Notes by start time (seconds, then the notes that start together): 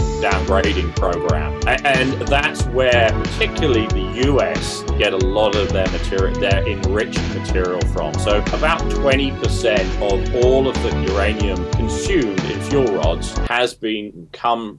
0.00 D2 A3 D4 F#4 A4 D5
0.31 D2, snare, closed hi-hat
0.48 D2, closed hi-hat
0.64 D2, snare, closed hi-hat
0.97 D2 A4, kick, closed hi-hat
1.13 closed hi-hat
1.29 D2, kick, closed hi-hat, mid tom
1.62 D1, kick, closed hi-hat
1.78 closed hi-hat
1.94 D2, snare, closed hi-hat
2.11 closed hi-hat, mid tom
2.27 A1, closed hi-hat
2.43 closed hi-hat
2.59 F#1 E4 C#5, kick, closed hi-hat
2.92 F#1, closed hi-hat
3.08 F#1, closed hi-hat
3.25 F#1, snare, closed hi-hat
3.58 F#1 F#4, closed hi-hat
3.74 closed hi-hat
3.90 F#1, kick, closed hi-hat
4.23 F#2 G#4, kick, closed hi-hat, mid tom
4.39 closed hi-hat
4.55 F#1, snare, closed hi-hat
4.72 closed hi-hat
4.88 C#2, closed hi-hat
5.04 closed hi-hat
5.20 E1 G#3 B3 E4 B4, kick, closed hi-hat
5.53 E1, snare, closed hi-hat
5.69 E1, closed hi-hat
5.86 E1, snare, closed hi-hat
6.18 E1 B4, kick, closed hi-hat
6.35 closed hi-hat
6.51 E1, kick, closed hi-hat, mid tom
6.83 E2, kick, closed hi-hat
7.00 closed hi-hat
7.16 E1, snare, closed hi-hat
7.32 closed hi-hat, mid tom
7.49 B1, closed hi-hat
7.65 closed hi-hat
7.81 F#1 A3 F#4 C#5, kick, closed hi-hat, mid tom
7.98 closed hi-hat
8.14 F#1, closed hi-hat
8.30 F#1, closed hi-hat
8.47 F#1, snare, closed hi-hat
8.79 F#1 G#4, closed hi-hat
8.96 closed hi-hat
9.12 F#1, kick, closed hi-hat
9.44 F#1 F#4, kick, closed hi-hat, mid tom
9.61 closed hi-hat
9.77 F#1, snare, closed hi-hat
9.93 closed hi-hat
10.10 F#1, closed hi-hat
10.26 closed hi-hat
10.42 D2 D4 A4 D5, kick, closed hi-hat
10.75 D2, snare, closed hi-hat
10.91 D2, closed hi-hat
11.07 D2, snare, closed hi-hat
11.40 D2 A4, kick, closed hi-hat
11.56 closed hi-hat
11.73 D2, kick, closed hi-hat, mid tom
12.05 D1, kick, closed hi-hat
12.22 closed hi-hat
12.38 D2, snare, closed hi-hat
12.54 closed hi-hat, mid tom
12.71 A1, closed hi-hat
12.87 closed hi-hat
13.03 F#1 E4 F#4 C#5, kick, closed hi-hat
13.36 F#1, closed hi-hat